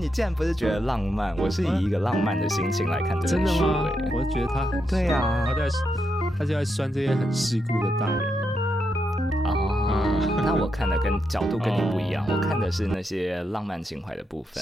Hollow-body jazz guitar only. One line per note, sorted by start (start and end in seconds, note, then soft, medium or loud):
0.62 0.74 E3 medium
0.62 0.74 A#3 medium
0.62 0.74 D#4 medium
1.37 1.49 F3 medium
1.37 1.49 G#3 medium
1.37 1.49 D#4 medium
1.37 1.49 G4 medium
2.12 2.23 F3 medium
2.12 2.23 G#3 medium
2.12 2.24 D#4 medium
2.12 2.24 G4 medium
3.59 3.71 F3 medium
3.59 3.71 G#3 medium
3.59 3.71 D#4 medium
3.59 3.72 G4 medium
5.08 5.20 G#3 medium
5.08 5.20 C#4 medium
5.08 5.20 F4 medium
7.07 7.44 F3 medium
7.07 7.44 G#3 medium
7.07 7.44 D#4 medium
7.07 7.45 G4 medium
8.05 8.17 G#3 medium
8.05 8.17 C#4 medium
8.05 8.18 F4 medium
10.05 10.41 F3 medium
10.05 10.41 G#3 medium
10.05 10.42 D#4 medium
10.42 10.64 F3 medium
10.42 10.64 G#3 medium
10.42 10.64 D#4 medium
10.42 10.64 G4 medium
11.40 11.52 F3 medium
11.40 11.52 G#3 medium
11.40 11.52 D#4 medium
11.40 11.52 G4 medium
11.77 11.89 F3 medium
11.77 11.89 G#3 medium
11.77 11.89 D#4 medium
11.77 11.89 G4 medium
12.28 12.50 F3 medium
12.28 12.50 G#3 medium
12.28 12.50 D#4 medium
12.28 12.50 G4 medium
12.89 12.94 F3 medium
12.89 12.94 G#3 medium
12.89 12.94 D#4 medium
12.89 12.94 G4 medium